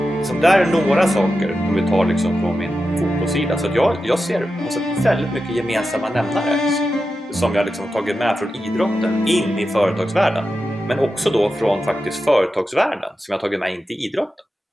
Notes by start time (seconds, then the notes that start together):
Already playing: D2 D3 D4 A4
0.09 F4
0.29 D2 F3 D4 F4
0.50 F4
0.69 G3 D4
0.89 F4
1.09 D4
1.30 F4
1.48 F2 A3 D4 F4
1.68 D4
1.87 F4
2.07 D4
2.27 F4
2.46 D4
2.64 F2 D3 F4
2.85 D4
3.04 F4
3.24 D4
3.44 F4
3.63 D4
3.82 F2 F3 C4
4.58 D4 D#4
4.97 C2 C4
5.74 D#4
5.95 C4
6.13 A#2 D4
6.93 C4 D4
7.34 F2 A#3 D4
7.74 C4
8.15 D4
8.56 G2 A3 E4
9.41 G3
9.83 A2 F3 C#4 G4
10.51 D3
10.73 E3
11.20 D2 D3 F4